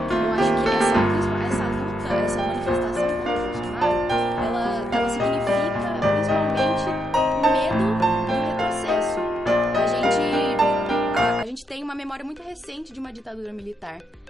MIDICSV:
0, 0, Header, 1, 2, 480
1, 0, Start_track
1, 0, Key_signature, -2, "major"
1, 0, Tempo, 557103
1, 825, Time_signature, 3, 2, 24, 8
1, 1304, Tempo, 577478
1, 3224, Tempo, 556586
1, 6104, Tempo, 573066
1, 9676, End_track
2, 0, Start_track
2, 0, Title_t, "Grand piano"
2, 0, Program_c, 0, 0
2, 0, Control_c, 0, 64, 127
2, 0, Note_on_c, 0, 36, 75
2, 0, Note_on_c, 0, 51, 59
2, 0, Note_on_c, 0, 58, 48
2, 0, Note_on_c, 0, 60, 57
2, 90, Note_on_c, 0, 65, 85
2, 102, Note_on_c, 0, 57, 69
2, 324, Note_off_c, 0, 58, 0
2, 327, Note_on_c, 0, 67, 103
2, 328, Note_off_c, 0, 57, 0
2, 331, Note_off_c, 0, 51, 0
2, 334, Note_off_c, 0, 60, 0
2, 337, Note_on_c, 0, 58, 79
2, 346, Note_off_c, 0, 65, 0
2, 347, Note_on_c, 0, 51, 57
2, 352, Note_on_c, 0, 60, 61
2, 560, Note_off_c, 0, 67, 0
2, 565, Note_off_c, 0, 58, 0
2, 567, Note_off_c, 0, 60, 0
2, 569, Note_on_c, 0, 69, 93
2, 580, Note_on_c, 0, 60, 79
2, 692, Note_on_c, 0, 58, 71
2, 693, Note_on_c, 0, 67, 97
2, 694, Note_off_c, 0, 60, 0
2, 701, Note_off_c, 0, 69, 0
2, 795, Note_off_c, 0, 36, 0
2, 806, Note_off_c, 0, 58, 0
2, 811, Note_off_c, 0, 51, 0
2, 815, Note_on_c, 0, 65, 82
2, 818, Note_on_c, 0, 58, 75
2, 822, Note_off_c, 0, 67, 0
2, 826, Note_on_c, 0, 31, 69
2, 828, Note_on_c, 0, 43, 80
2, 836, Control_c, 0, 64, 0
2, 965, Control_c, 0, 64, 127
2, 1295, Note_off_c, 0, 58, 0
2, 1296, Note_on_c, 0, 53, 52
2, 1302, Note_on_c, 0, 55, 45
2, 1308, Note_on_c, 0, 58, 55
2, 1747, Note_off_c, 0, 65, 0
2, 1767, Note_off_c, 0, 53, 0
2, 1769, Note_off_c, 0, 55, 0
2, 1773, Note_off_c, 0, 58, 0
2, 1791, Note_on_c, 0, 53, 48
2, 1794, Note_on_c, 0, 74, 63
2, 1797, Note_on_c, 0, 58, 51
2, 1798, Note_on_c, 0, 55, 41
2, 2018, Note_off_c, 0, 74, 0
2, 2027, Note_on_c, 0, 79, 71
2, 2238, Note_off_c, 0, 31, 0
2, 2239, Note_off_c, 0, 43, 0
2, 2252, Note_off_c, 0, 79, 0
2, 2260, Note_off_c, 0, 53, 0
2, 2261, Note_on_c, 0, 72, 70
2, 2262, Note_off_c, 0, 58, 0
2, 2263, Note_off_c, 0, 55, 0
2, 2269, Note_on_c, 0, 65, 54
2, 2272, Note_on_c, 0, 34, 60
2, 2278, Note_on_c, 0, 46, 65
2, 2281, Control_c, 0, 64, 0
2, 2414, Control_c, 0, 64, 127
2, 2492, Note_off_c, 0, 65, 0
2, 2507, Note_on_c, 0, 53, 49
2, 2509, Note_on_c, 0, 74, 66
2, 2512, Note_off_c, 0, 72, 0
2, 2512, Note_on_c, 0, 65, 54
2, 2734, Note_off_c, 0, 65, 0
2, 2749, Note_on_c, 0, 62, 52
2, 2756, Note_off_c, 0, 74, 0
2, 2757, Note_on_c, 0, 77, 66
2, 2773, Note_on_c, 0, 70, 60
2, 2977, Note_off_c, 0, 46, 0
2, 2990, Note_on_c, 0, 46, 52
2, 3203, Note_off_c, 0, 70, 0
2, 3205, Note_off_c, 0, 53, 0
2, 3216, Note_on_c, 0, 81, 77
2, 3217, Note_on_c, 0, 53, 55
2, 3228, Note_on_c, 0, 74, 64
2, 3242, Note_off_c, 0, 77, 0
2, 3450, Note_off_c, 0, 74, 0
2, 3454, Note_off_c, 0, 46, 0
2, 3458, Note_on_c, 0, 79, 95
2, 3467, Note_on_c, 0, 46, 55
2, 3468, Note_off_c, 0, 81, 0
2, 3475, Note_on_c, 0, 70, 58
2, 3669, Note_off_c, 0, 34, 0
2, 3674, Note_off_c, 0, 62, 0
2, 3685, Note_off_c, 0, 53, 0
2, 3692, Note_off_c, 0, 46, 0
2, 3698, Note_on_c, 0, 34, 59
2, 3705, Note_on_c, 0, 46, 60
2, 3712, Control_c, 0, 64, 0
2, 3872, Control_c, 0, 64, 127
2, 3937, Note_on_c, 0, 55, 50
2, 4149, Note_off_c, 0, 70, 0
2, 4173, Note_on_c, 0, 77, 83
2, 4179, Note_on_c, 0, 58, 60
2, 4195, Note_on_c, 0, 70, 67
2, 4197, Note_off_c, 0, 79, 0
2, 4398, Note_off_c, 0, 46, 0
2, 4409, Note_off_c, 0, 70, 0
2, 4410, Note_on_c, 0, 75, 84
2, 4411, Note_on_c, 0, 46, 51
2, 4421, Note_off_c, 0, 77, 0
2, 4425, Note_on_c, 0, 67, 58
2, 4640, Note_off_c, 0, 55, 0
2, 4641, Note_off_c, 0, 67, 0
2, 4643, Note_on_c, 0, 74, 81
2, 4653, Note_on_c, 0, 55, 59
2, 4657, Note_off_c, 0, 75, 0
2, 4660, Note_on_c, 0, 67, 64
2, 4871, Note_off_c, 0, 46, 0
2, 4884, Note_on_c, 0, 46, 66
2, 4980, Note_off_c, 0, 74, 0
2, 4989, Note_off_c, 0, 67, 0
2, 5095, Note_off_c, 0, 34, 0
2, 5104, Note_off_c, 0, 58, 0
2, 5118, Note_off_c, 0, 55, 0
2, 5118, Note_on_c, 0, 74, 84
2, 5121, Note_off_c, 0, 46, 0
2, 5127, Note_on_c, 0, 32, 65
2, 5129, Note_on_c, 0, 44, 71
2, 5130, Note_on_c, 0, 67, 61
2, 5143, Control_c, 0, 64, 0
2, 5286, Control_c, 0, 64, 127
2, 5340, Note_off_c, 0, 67, 0
2, 5346, Note_on_c, 0, 75, 81
2, 5350, Note_off_c, 0, 74, 0
2, 5353, Note_on_c, 0, 67, 67
2, 5365, Note_on_c, 0, 51, 59
2, 5587, Note_off_c, 0, 67, 0
2, 5594, Note_on_c, 0, 79, 97
2, 5609, Note_off_c, 0, 75, 0
2, 5609, Note_on_c, 0, 72, 72
2, 5611, Note_on_c, 0, 60, 60
2, 5850, Note_on_c, 0, 63, 60
2, 6064, Note_off_c, 0, 72, 0
2, 6076, Note_off_c, 0, 60, 0
2, 6083, Note_on_c, 0, 82, 100
2, 6089, Note_on_c, 0, 60, 60
2, 6103, Note_on_c, 0, 75, 75
2, 6106, Note_off_c, 0, 79, 0
2, 6307, Note_off_c, 0, 51, 0
2, 6318, Note_off_c, 0, 63, 0
2, 6324, Note_off_c, 0, 75, 0
2, 6331, Note_on_c, 0, 63, 67
2, 6331, Note_on_c, 0, 81, 95
2, 6339, Note_off_c, 0, 82, 0
2, 6345, Note_on_c, 0, 72, 73
2, 6542, Note_off_c, 0, 32, 0
2, 6543, Note_off_c, 0, 44, 0
2, 6556, Note_on_c, 0, 33, 66
2, 6557, Note_off_c, 0, 60, 0
2, 6559, Note_on_c, 0, 45, 73
2, 6566, Note_off_c, 0, 63, 0
2, 6587, Control_c, 0, 64, 0
2, 6732, Control_c, 0, 64, 127
2, 6777, Note_off_c, 0, 81, 0
2, 6784, Note_off_c, 0, 72, 0
2, 6807, Note_on_c, 0, 53, 55
2, 6824, Note_on_c, 0, 81, 87
2, 6827, Note_on_c, 0, 72, 65
2, 7044, Note_off_c, 0, 72, 0
2, 7045, Note_on_c, 0, 79, 80
2, 7047, Note_on_c, 0, 57, 55
2, 7061, Note_on_c, 0, 72, 64
2, 7066, Note_off_c, 0, 81, 0
2, 7283, Note_off_c, 0, 72, 0
2, 7285, Note_on_c, 0, 65, 46
2, 7299, Note_off_c, 0, 79, 0
2, 7299, Note_on_c, 0, 77, 75
2, 7308, Note_on_c, 0, 69, 52
2, 7526, Note_off_c, 0, 77, 0
2, 7531, Note_off_c, 0, 69, 0
2, 7535, Note_on_c, 0, 63, 49
2, 7545, Note_on_c, 0, 75, 81
2, 7557, Note_on_c, 0, 67, 61
2, 7755, Note_off_c, 0, 53, 0
2, 7774, Note_off_c, 0, 65, 0
2, 7786, Note_on_c, 0, 65, 57
2, 7886, Note_off_c, 0, 75, 0
2, 7892, Note_off_c, 0, 67, 0
2, 7987, Note_off_c, 0, 33, 0
2, 7989, Note_off_c, 0, 45, 0
2, 7998, Note_off_c, 0, 57, 0
2, 8013, Note_off_c, 0, 63, 0
2, 8023, Note_off_c, 0, 65, 0
2, 8024, Note_on_c, 0, 34, 58
2, 8025, Note_on_c, 0, 46, 67
2, 8034, Note_on_c, 0, 74, 87
2, 8041, Control_c, 0, 64, 0
2, 8046, Note_on_c, 0, 65, 65
2, 8197, Control_c, 0, 64, 127
2, 8264, Note_off_c, 0, 65, 0
2, 8264, Note_on_c, 0, 53, 50
2, 8267, Note_on_c, 0, 75, 89
2, 8282, Note_off_c, 0, 74, 0
2, 8289, Note_on_c, 0, 67, 67
2, 8506, Note_off_c, 0, 67, 0
2, 8506, Note_on_c, 0, 77, 90
2, 8510, Note_on_c, 0, 55, 53
2, 8519, Note_off_c, 0, 75, 0
2, 8525, Note_on_c, 0, 70, 75
2, 8745, Note_off_c, 0, 70, 0
2, 8750, Note_on_c, 0, 79, 74
2, 8754, Note_on_c, 0, 62, 51
2, 8759, Note_off_c, 0, 77, 0
2, 8766, Note_on_c, 0, 70, 67
2, 8973, Note_on_c, 0, 81, 90
2, 8983, Note_off_c, 0, 55, 0
2, 8986, Note_off_c, 0, 70, 0
2, 8992, Note_on_c, 0, 74, 69
2, 8996, Note_on_c, 0, 55, 61
2, 9002, Note_off_c, 0, 79, 0
2, 9203, Note_off_c, 0, 53, 0
2, 9206, Note_off_c, 0, 81, 0
2, 9217, Note_off_c, 0, 74, 0
2, 9223, Note_off_c, 0, 62, 0
2, 9224, Note_on_c, 0, 79, 77
2, 9235, Note_on_c, 0, 70, 68
2, 9236, Note_on_c, 0, 62, 64
2, 9433, Note_off_c, 0, 34, 0
2, 9433, Note_off_c, 0, 46, 0
2, 9453, Note_off_c, 0, 70, 0
2, 9455, Note_off_c, 0, 55, 0
2, 9456, Note_on_c, 0, 77, 97
2, 9463, Note_off_c, 0, 62, 0
2, 9471, Note_off_c, 0, 79, 0
2, 9471, Note_on_c, 0, 46, 72
2, 9472, Note_on_c, 0, 34, 61
2, 9475, Note_on_c, 0, 70, 68
2, 9480, Control_c, 0, 64, 0
2, 9616, Control_c, 0, 64, 127
2, 9676, Note_off_c, 0, 34, 0
2, 9676, Note_off_c, 0, 46, 0
2, 9676, Note_off_c, 0, 70, 0
2, 9676, Note_off_c, 0, 77, 0
2, 9676, End_track
0, 0, End_of_file